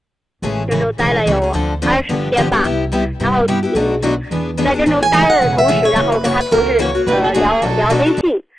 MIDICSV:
0, 0, Header, 1, 6, 480
1, 0, Start_track
1, 0, Key_signature, 3, "major"
1, 0, Tempo, 276370
1, 756, Time_signature, 4, 2, 24, 8
1, 14259, End_track
2, 0, Start_track
2, 0, Title_t, "Steel-string acoustic guitar"
2, 0, Program_c, 0, 25
2, 8730, Note_on_c, 0, 80, 88
2, 9193, Note_off_c, 0, 80, 0
2, 9200, Note_on_c, 0, 78, 89
2, 9641, Note_off_c, 0, 78, 0
2, 9698, Note_on_c, 0, 76, 88
2, 10165, Note_on_c, 0, 73, 72
2, 10177, Note_off_c, 0, 76, 0
2, 10603, Note_off_c, 0, 73, 0
2, 10633, Note_on_c, 0, 71, 68
2, 10855, Note_off_c, 0, 71, 0
2, 10855, Note_on_c, 0, 73, 74
2, 11126, Note_off_c, 0, 73, 0
2, 11126, Note_on_c, 0, 71, 70
2, 11329, Note_on_c, 0, 70, 75
2, 11331, Note_off_c, 0, 71, 0
2, 11768, Note_off_c, 0, 70, 0
2, 11841, Note_on_c, 0, 73, 66
2, 12169, Note_off_c, 0, 73, 0
2, 14259, End_track
3, 0, Start_track
3, 0, Title_t, "Violin"
3, 0, Program_c, 1, 40
3, 12282, Note_on_c, 1, 71, 93
3, 12531, Note_off_c, 1, 71, 0
3, 12563, Note_on_c, 1, 69, 81
3, 12748, Note_off_c, 1, 69, 0
3, 12760, Note_on_c, 1, 68, 82
3, 13242, Note_on_c, 1, 69, 86
3, 13268, Note_off_c, 1, 68, 0
3, 14196, Note_off_c, 1, 69, 0
3, 14259, End_track
4, 0, Start_track
4, 0, Title_t, "Steel-string acoustic guitar"
4, 0, Program_c, 2, 25
4, 763, Note_on_c, 2, 56, 58
4, 771, Note_on_c, 2, 64, 62
4, 776, Note_on_c, 2, 69, 54
4, 1081, Note_off_c, 2, 56, 0
4, 1085, Note_off_c, 2, 64, 0
4, 1087, Note_off_c, 2, 69, 0
4, 1248, Note_on_c, 2, 56, 61
4, 1259, Note_on_c, 2, 64, 75
4, 1264, Note_on_c, 2, 69, 73
4, 1420, Note_off_c, 2, 56, 0
4, 1426, Note_off_c, 2, 64, 0
4, 1428, Note_off_c, 2, 69, 0
4, 1728, Note_on_c, 2, 56, 61
4, 1732, Note_on_c, 2, 64, 64
4, 1736, Note_on_c, 2, 69, 69
4, 2044, Note_off_c, 2, 56, 0
4, 2046, Note_off_c, 2, 64, 0
4, 2048, Note_off_c, 2, 69, 0
4, 2203, Note_on_c, 2, 56, 69
4, 2215, Note_on_c, 2, 64, 74
4, 2223, Note_on_c, 2, 69, 85
4, 2378, Note_off_c, 2, 56, 0
4, 2384, Note_off_c, 2, 64, 0
4, 2388, Note_off_c, 2, 69, 0
4, 6537, Note_on_c, 2, 71, 53
4, 6849, Note_off_c, 2, 71, 0
4, 7018, Note_on_c, 2, 71, 77
4, 7187, Note_off_c, 2, 71, 0
4, 7504, Note_on_c, 2, 71, 65
4, 7813, Note_off_c, 2, 71, 0
4, 7979, Note_on_c, 2, 71, 80
4, 8147, Note_off_c, 2, 71, 0
4, 8448, Note_on_c, 2, 56, 49
4, 8451, Note_on_c, 2, 64, 57
4, 8456, Note_on_c, 2, 69, 52
4, 8764, Note_off_c, 2, 56, 0
4, 8766, Note_off_c, 2, 64, 0
4, 8768, Note_off_c, 2, 69, 0
4, 8921, Note_on_c, 2, 56, 67
4, 8932, Note_on_c, 2, 64, 73
4, 8939, Note_on_c, 2, 69, 72
4, 9097, Note_off_c, 2, 56, 0
4, 9103, Note_off_c, 2, 64, 0
4, 9106, Note_off_c, 2, 69, 0
4, 9407, Note_on_c, 2, 56, 65
4, 9412, Note_on_c, 2, 64, 71
4, 9415, Note_on_c, 2, 69, 72
4, 9723, Note_off_c, 2, 56, 0
4, 9726, Note_off_c, 2, 64, 0
4, 9727, Note_off_c, 2, 69, 0
4, 9884, Note_on_c, 2, 56, 75
4, 9893, Note_on_c, 2, 64, 87
4, 9897, Note_on_c, 2, 69, 86
4, 10058, Note_off_c, 2, 56, 0
4, 10063, Note_off_c, 2, 64, 0
4, 10065, Note_off_c, 2, 69, 0
4, 10345, Note_on_c, 2, 54, 57
4, 10360, Note_on_c, 2, 64, 52
4, 10371, Note_on_c, 2, 70, 62
4, 10671, Note_off_c, 2, 54, 0
4, 10679, Note_off_c, 2, 64, 0
4, 10684, Note_off_c, 2, 70, 0
4, 10828, Note_on_c, 2, 54, 72
4, 10844, Note_on_c, 2, 64, 70
4, 10848, Note_on_c, 2, 70, 90
4, 11010, Note_off_c, 2, 54, 0
4, 11018, Note_off_c, 2, 64, 0
4, 11019, Note_off_c, 2, 70, 0
4, 11309, Note_on_c, 2, 54, 59
4, 11330, Note_on_c, 2, 64, 68
4, 11334, Note_on_c, 2, 70, 58
4, 11633, Note_off_c, 2, 54, 0
4, 11643, Note_off_c, 2, 64, 0
4, 11645, Note_off_c, 2, 70, 0
4, 11790, Note_on_c, 2, 54, 86
4, 11798, Note_on_c, 2, 64, 76
4, 11809, Note_on_c, 2, 70, 87
4, 11970, Note_off_c, 2, 54, 0
4, 11974, Note_off_c, 2, 64, 0
4, 11979, Note_off_c, 2, 70, 0
4, 12297, Note_on_c, 2, 71, 58
4, 12606, Note_off_c, 2, 71, 0
4, 12766, Note_on_c, 2, 71, 82
4, 12937, Note_off_c, 2, 71, 0
4, 13253, Note_on_c, 2, 71, 61
4, 13563, Note_off_c, 2, 71, 0
4, 13724, Note_on_c, 2, 71, 93
4, 13896, Note_off_c, 2, 71, 0
4, 14203, Note_on_c, 2, 62, 55
4, 14259, Note_off_c, 2, 62, 0
4, 14259, End_track
5, 0, Start_track
5, 0, Title_t, "Steel-string acoustic guitar"
5, 0, Program_c, 3, 25
5, 742, Note_on_c, 3, 49, 53
5, 748, Note_on_c, 3, 52, 58
5, 755, Note_on_c, 3, 57, 63
5, 756, Note_on_c, 3, 61, 55
5, 769, Note_on_c, 3, 68, 62
5, 1070, Note_off_c, 3, 49, 0
5, 1073, Note_off_c, 3, 52, 0
5, 1077, Note_off_c, 3, 57, 0
5, 1077, Note_off_c, 3, 61, 0
5, 1084, Note_off_c, 3, 68, 0
5, 1234, Note_on_c, 3, 49, 65
5, 1238, Note_on_c, 3, 52, 67
5, 1240, Note_on_c, 3, 57, 66
5, 1252, Note_on_c, 3, 68, 75
5, 1254, Note_on_c, 3, 61, 72
5, 1414, Note_off_c, 3, 49, 0
5, 1415, Note_off_c, 3, 52, 0
5, 1416, Note_off_c, 3, 57, 0
5, 1422, Note_off_c, 3, 68, 0
5, 1423, Note_off_c, 3, 61, 0
5, 1704, Note_on_c, 3, 49, 50
5, 1713, Note_on_c, 3, 52, 50
5, 1723, Note_on_c, 3, 57, 53
5, 1729, Note_on_c, 3, 61, 52
5, 1736, Note_on_c, 3, 68, 53
5, 2032, Note_off_c, 3, 49, 0
5, 2036, Note_off_c, 3, 52, 0
5, 2041, Note_off_c, 3, 57, 0
5, 2044, Note_off_c, 3, 61, 0
5, 2048, Note_off_c, 3, 68, 0
5, 2205, Note_on_c, 3, 49, 76
5, 2208, Note_on_c, 3, 52, 79
5, 2212, Note_on_c, 3, 57, 75
5, 2216, Note_on_c, 3, 61, 74
5, 2224, Note_on_c, 3, 68, 72
5, 2379, Note_off_c, 3, 49, 0
5, 2381, Note_off_c, 3, 52, 0
5, 2383, Note_off_c, 3, 57, 0
5, 2385, Note_off_c, 3, 61, 0
5, 2389, Note_off_c, 3, 68, 0
5, 2463, Note_on_c, 3, 68, 50
5, 2488, Note_on_c, 3, 61, 48
5, 2496, Note_on_c, 3, 57, 41
5, 2660, Note_on_c, 3, 50, 60
5, 2665, Note_off_c, 3, 57, 0
5, 2666, Note_off_c, 3, 68, 0
5, 2671, Note_on_c, 3, 53, 64
5, 2672, Note_on_c, 3, 60, 61
5, 2677, Note_off_c, 3, 61, 0
5, 2684, Note_on_c, 3, 62, 62
5, 2690, Note_on_c, 3, 69, 64
5, 2990, Note_off_c, 3, 50, 0
5, 2996, Note_off_c, 3, 53, 0
5, 2996, Note_off_c, 3, 60, 0
5, 3002, Note_off_c, 3, 62, 0
5, 3006, Note_off_c, 3, 69, 0
5, 3159, Note_on_c, 3, 50, 75
5, 3164, Note_on_c, 3, 53, 72
5, 3171, Note_on_c, 3, 60, 72
5, 3171, Note_on_c, 3, 62, 69
5, 3180, Note_on_c, 3, 69, 80
5, 3337, Note_off_c, 3, 50, 0
5, 3339, Note_off_c, 3, 53, 0
5, 3343, Note_off_c, 3, 60, 0
5, 3343, Note_off_c, 3, 62, 0
5, 3347, Note_off_c, 3, 69, 0
5, 3627, Note_on_c, 3, 50, 48
5, 3636, Note_on_c, 3, 53, 50
5, 3638, Note_on_c, 3, 59, 61
5, 3645, Note_on_c, 3, 62, 61
5, 3649, Note_on_c, 3, 67, 59
5, 3954, Note_off_c, 3, 50, 0
5, 3959, Note_off_c, 3, 53, 0
5, 3960, Note_off_c, 3, 59, 0
5, 3963, Note_off_c, 3, 62, 0
5, 3965, Note_off_c, 3, 67, 0
5, 4115, Note_on_c, 3, 53, 77
5, 4116, Note_on_c, 3, 50, 73
5, 4126, Note_on_c, 3, 59, 83
5, 4126, Note_on_c, 3, 62, 80
5, 4132, Note_on_c, 3, 67, 86
5, 4295, Note_off_c, 3, 50, 0
5, 4295, Note_off_c, 3, 53, 0
5, 4300, Note_off_c, 3, 59, 0
5, 4300, Note_off_c, 3, 62, 0
5, 4304, Note_off_c, 3, 67, 0
5, 4372, Note_on_c, 3, 67, 50
5, 4393, Note_on_c, 3, 62, 48
5, 4407, Note_on_c, 3, 59, 47
5, 4578, Note_off_c, 3, 59, 0
5, 4582, Note_off_c, 3, 67, 0
5, 4585, Note_on_c, 3, 48, 54
5, 4590, Note_on_c, 3, 55, 50
5, 4592, Note_off_c, 3, 62, 0
5, 4599, Note_on_c, 3, 59, 58
5, 4607, Note_on_c, 3, 64, 72
5, 4612, Note_on_c, 3, 67, 58
5, 4913, Note_off_c, 3, 48, 0
5, 4916, Note_off_c, 3, 55, 0
5, 4920, Note_off_c, 3, 59, 0
5, 4924, Note_off_c, 3, 64, 0
5, 4927, Note_off_c, 3, 67, 0
5, 5066, Note_on_c, 3, 48, 74
5, 5077, Note_on_c, 3, 55, 67
5, 5083, Note_on_c, 3, 59, 72
5, 5087, Note_on_c, 3, 64, 71
5, 5096, Note_on_c, 3, 67, 78
5, 5251, Note_off_c, 3, 48, 0
5, 5256, Note_off_c, 3, 55, 0
5, 5259, Note_off_c, 3, 59, 0
5, 5261, Note_off_c, 3, 64, 0
5, 5266, Note_off_c, 3, 67, 0
5, 5554, Note_on_c, 3, 55, 62
5, 5555, Note_on_c, 3, 48, 51
5, 5566, Note_on_c, 3, 59, 47
5, 5569, Note_on_c, 3, 64, 60
5, 5577, Note_on_c, 3, 67, 51
5, 5878, Note_off_c, 3, 48, 0
5, 5878, Note_off_c, 3, 55, 0
5, 5884, Note_off_c, 3, 59, 0
5, 5886, Note_off_c, 3, 64, 0
5, 5889, Note_off_c, 3, 67, 0
5, 6041, Note_on_c, 3, 48, 71
5, 6046, Note_on_c, 3, 55, 80
5, 6048, Note_on_c, 3, 59, 82
5, 6058, Note_on_c, 3, 64, 77
5, 6060, Note_on_c, 3, 67, 83
5, 6218, Note_off_c, 3, 48, 0
5, 6221, Note_off_c, 3, 55, 0
5, 6222, Note_off_c, 3, 59, 0
5, 6227, Note_off_c, 3, 64, 0
5, 6228, Note_off_c, 3, 67, 0
5, 6300, Note_on_c, 3, 67, 53
5, 6320, Note_on_c, 3, 64, 49
5, 6340, Note_on_c, 3, 59, 44
5, 6506, Note_off_c, 3, 67, 0
5, 6512, Note_on_c, 3, 47, 61
5, 6516, Note_off_c, 3, 64, 0
5, 6523, Note_off_c, 3, 59, 0
5, 6525, Note_on_c, 3, 54, 58
5, 6530, Note_on_c, 3, 57, 62
5, 6535, Note_on_c, 3, 62, 67
5, 6537, Note_on_c, 3, 66, 67
5, 6837, Note_off_c, 3, 47, 0
5, 6843, Note_off_c, 3, 54, 0
5, 6846, Note_off_c, 3, 57, 0
5, 6848, Note_off_c, 3, 62, 0
5, 6849, Note_off_c, 3, 66, 0
5, 6989, Note_on_c, 3, 47, 80
5, 6994, Note_on_c, 3, 54, 71
5, 6998, Note_on_c, 3, 57, 66
5, 7006, Note_on_c, 3, 62, 77
5, 7013, Note_on_c, 3, 66, 88
5, 7172, Note_off_c, 3, 47, 0
5, 7175, Note_off_c, 3, 54, 0
5, 7177, Note_off_c, 3, 57, 0
5, 7181, Note_off_c, 3, 62, 0
5, 7184, Note_off_c, 3, 66, 0
5, 7490, Note_on_c, 3, 52, 49
5, 7497, Note_on_c, 3, 59, 51
5, 7502, Note_on_c, 3, 68, 53
5, 7503, Note_on_c, 3, 62, 55
5, 7805, Note_off_c, 3, 52, 0
5, 7809, Note_off_c, 3, 59, 0
5, 7812, Note_off_c, 3, 62, 0
5, 7812, Note_off_c, 3, 68, 0
5, 7945, Note_on_c, 3, 52, 73
5, 7952, Note_on_c, 3, 59, 74
5, 7955, Note_on_c, 3, 62, 80
5, 7962, Note_on_c, 3, 68, 83
5, 8130, Note_off_c, 3, 52, 0
5, 8133, Note_off_c, 3, 59, 0
5, 8135, Note_off_c, 3, 62, 0
5, 8138, Note_off_c, 3, 68, 0
5, 8230, Note_on_c, 3, 68, 48
5, 8248, Note_on_c, 3, 62, 45
5, 8268, Note_on_c, 3, 59, 40
5, 8430, Note_off_c, 3, 68, 0
5, 8439, Note_off_c, 3, 62, 0
5, 8440, Note_on_c, 3, 49, 54
5, 8443, Note_on_c, 3, 52, 66
5, 8446, Note_off_c, 3, 59, 0
5, 8452, Note_on_c, 3, 57, 63
5, 8454, Note_on_c, 3, 61, 62
5, 8465, Note_on_c, 3, 68, 62
5, 8760, Note_off_c, 3, 49, 0
5, 8761, Note_off_c, 3, 52, 0
5, 8766, Note_off_c, 3, 57, 0
5, 8767, Note_off_c, 3, 61, 0
5, 8772, Note_off_c, 3, 68, 0
5, 8913, Note_on_c, 3, 49, 70
5, 8918, Note_on_c, 3, 52, 71
5, 8924, Note_on_c, 3, 57, 70
5, 8925, Note_on_c, 3, 61, 77
5, 8936, Note_on_c, 3, 68, 69
5, 9094, Note_off_c, 3, 49, 0
5, 9096, Note_off_c, 3, 52, 0
5, 9099, Note_off_c, 3, 57, 0
5, 9099, Note_off_c, 3, 61, 0
5, 9105, Note_off_c, 3, 68, 0
5, 9401, Note_on_c, 3, 49, 49
5, 9405, Note_on_c, 3, 52, 55
5, 9412, Note_on_c, 3, 57, 49
5, 9421, Note_on_c, 3, 61, 53
5, 9422, Note_on_c, 3, 68, 61
5, 9720, Note_off_c, 3, 49, 0
5, 9722, Note_off_c, 3, 52, 0
5, 9725, Note_off_c, 3, 57, 0
5, 9730, Note_off_c, 3, 61, 0
5, 9730, Note_off_c, 3, 68, 0
5, 9868, Note_on_c, 3, 49, 76
5, 9873, Note_on_c, 3, 52, 78
5, 9880, Note_on_c, 3, 57, 75
5, 9886, Note_on_c, 3, 61, 88
5, 9888, Note_on_c, 3, 68, 82
5, 10050, Note_off_c, 3, 49, 0
5, 10052, Note_off_c, 3, 52, 0
5, 10056, Note_off_c, 3, 57, 0
5, 10059, Note_off_c, 3, 61, 0
5, 10060, Note_off_c, 3, 68, 0
5, 10125, Note_on_c, 3, 68, 48
5, 10146, Note_on_c, 3, 61, 46
5, 10159, Note_on_c, 3, 57, 40
5, 10336, Note_off_c, 3, 68, 0
5, 10340, Note_off_c, 3, 61, 0
5, 10346, Note_off_c, 3, 57, 0
5, 10347, Note_on_c, 3, 49, 53
5, 10353, Note_on_c, 3, 58, 63
5, 10354, Note_on_c, 3, 52, 53
5, 10361, Note_on_c, 3, 61, 66
5, 10365, Note_on_c, 3, 66, 61
5, 10672, Note_off_c, 3, 49, 0
5, 10675, Note_off_c, 3, 58, 0
5, 10676, Note_off_c, 3, 52, 0
5, 10679, Note_off_c, 3, 61, 0
5, 10681, Note_off_c, 3, 66, 0
5, 10838, Note_on_c, 3, 52, 78
5, 10839, Note_on_c, 3, 49, 67
5, 10843, Note_on_c, 3, 58, 72
5, 10854, Note_on_c, 3, 66, 84
5, 10855, Note_on_c, 3, 61, 79
5, 11015, Note_off_c, 3, 49, 0
5, 11015, Note_off_c, 3, 52, 0
5, 11017, Note_off_c, 3, 58, 0
5, 11023, Note_off_c, 3, 61, 0
5, 11023, Note_off_c, 3, 66, 0
5, 11309, Note_on_c, 3, 49, 59
5, 11311, Note_on_c, 3, 52, 51
5, 11321, Note_on_c, 3, 58, 57
5, 11329, Note_on_c, 3, 61, 56
5, 11331, Note_on_c, 3, 66, 59
5, 11633, Note_off_c, 3, 49, 0
5, 11633, Note_off_c, 3, 52, 0
5, 11638, Note_off_c, 3, 58, 0
5, 11643, Note_off_c, 3, 61, 0
5, 11644, Note_off_c, 3, 66, 0
5, 11787, Note_on_c, 3, 49, 76
5, 11794, Note_on_c, 3, 52, 74
5, 11803, Note_on_c, 3, 58, 84
5, 11808, Note_on_c, 3, 61, 78
5, 11812, Note_on_c, 3, 66, 87
5, 11968, Note_off_c, 3, 49, 0
5, 11972, Note_off_c, 3, 52, 0
5, 11976, Note_off_c, 3, 58, 0
5, 11979, Note_off_c, 3, 61, 0
5, 11981, Note_off_c, 3, 66, 0
5, 12067, Note_on_c, 3, 66, 55
5, 12081, Note_on_c, 3, 61, 48
5, 12107, Note_on_c, 3, 58, 44
5, 12266, Note_off_c, 3, 66, 0
5, 12273, Note_off_c, 3, 61, 0
5, 12285, Note_on_c, 3, 47, 65
5, 12286, Note_off_c, 3, 58, 0
5, 12294, Note_on_c, 3, 57, 61
5, 12295, Note_on_c, 3, 54, 65
5, 12304, Note_on_c, 3, 66, 70
5, 12306, Note_on_c, 3, 62, 62
5, 12600, Note_off_c, 3, 47, 0
5, 12605, Note_off_c, 3, 54, 0
5, 12605, Note_off_c, 3, 57, 0
5, 12610, Note_off_c, 3, 62, 0
5, 12610, Note_off_c, 3, 66, 0
5, 12756, Note_on_c, 3, 47, 78
5, 12759, Note_on_c, 3, 54, 78
5, 12772, Note_on_c, 3, 57, 79
5, 12776, Note_on_c, 3, 66, 90
5, 12779, Note_on_c, 3, 62, 77
5, 12932, Note_off_c, 3, 47, 0
5, 12934, Note_off_c, 3, 54, 0
5, 12940, Note_off_c, 3, 57, 0
5, 12942, Note_off_c, 3, 66, 0
5, 12944, Note_off_c, 3, 62, 0
5, 13232, Note_on_c, 3, 54, 54
5, 13233, Note_on_c, 3, 47, 57
5, 13240, Note_on_c, 3, 57, 57
5, 13251, Note_on_c, 3, 62, 64
5, 13254, Note_on_c, 3, 66, 59
5, 13553, Note_off_c, 3, 47, 0
5, 13553, Note_off_c, 3, 54, 0
5, 13557, Note_off_c, 3, 57, 0
5, 13562, Note_off_c, 3, 62, 0
5, 13564, Note_off_c, 3, 66, 0
5, 13719, Note_on_c, 3, 54, 84
5, 13721, Note_on_c, 3, 47, 79
5, 13727, Note_on_c, 3, 62, 82
5, 13732, Note_on_c, 3, 57, 85
5, 13740, Note_on_c, 3, 66, 80
5, 13893, Note_off_c, 3, 54, 0
5, 13894, Note_off_c, 3, 47, 0
5, 13897, Note_off_c, 3, 62, 0
5, 13899, Note_off_c, 3, 57, 0
5, 13903, Note_off_c, 3, 66, 0
5, 13993, Note_on_c, 3, 66, 51
5, 14011, Note_on_c, 3, 62, 48
5, 14032, Note_on_c, 3, 57, 42
5, 14187, Note_off_c, 3, 66, 0
5, 14188, Note_off_c, 3, 62, 0
5, 14188, Note_on_c, 3, 52, 62
5, 14197, Note_off_c, 3, 57, 0
5, 14204, Note_on_c, 3, 59, 52
5, 14259, Note_off_c, 3, 52, 0
5, 14259, Note_off_c, 3, 59, 0
5, 14259, End_track
6, 0, Start_track
6, 0, Title_t, "Upright bass"
6, 0, Program_c, 4, 32
6, 735, Note_on_c, 4, 33, 69
6, 1512, Note_off_c, 4, 33, 0
6, 1708, Note_on_c, 4, 35, 56
6, 2120, Note_off_c, 4, 35, 0
6, 2184, Note_on_c, 4, 37, 70
6, 2598, Note_off_c, 4, 37, 0
6, 2672, Note_on_c, 4, 38, 70
6, 3443, Note_off_c, 4, 38, 0
6, 3630, Note_on_c, 4, 31, 70
6, 4402, Note_off_c, 4, 31, 0
6, 4594, Note_on_c, 4, 36, 73
6, 5364, Note_off_c, 4, 36, 0
6, 5552, Note_on_c, 4, 43, 62
6, 6323, Note_off_c, 4, 43, 0
6, 6508, Note_on_c, 4, 35, 69
6, 7280, Note_off_c, 4, 35, 0
6, 7483, Note_on_c, 4, 40, 72
6, 8249, Note_off_c, 4, 40, 0
6, 8438, Note_on_c, 4, 33, 67
6, 9205, Note_off_c, 4, 33, 0
6, 9396, Note_on_c, 4, 28, 65
6, 10164, Note_off_c, 4, 28, 0
6, 10351, Note_on_c, 4, 30, 76
6, 11120, Note_off_c, 4, 30, 0
6, 11314, Note_on_c, 4, 37, 68
6, 12082, Note_off_c, 4, 37, 0
6, 12269, Note_on_c, 4, 30, 78
6, 13038, Note_off_c, 4, 30, 0
6, 13230, Note_on_c, 4, 35, 62
6, 13998, Note_off_c, 4, 35, 0
6, 14202, Note_on_c, 4, 28, 78
6, 14259, Note_off_c, 4, 28, 0
6, 14259, End_track
0, 0, End_of_file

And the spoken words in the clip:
郑州待了有二十天吧。然后嗯，在郑州待着的同时，然后跟他同事呃聊聊微信，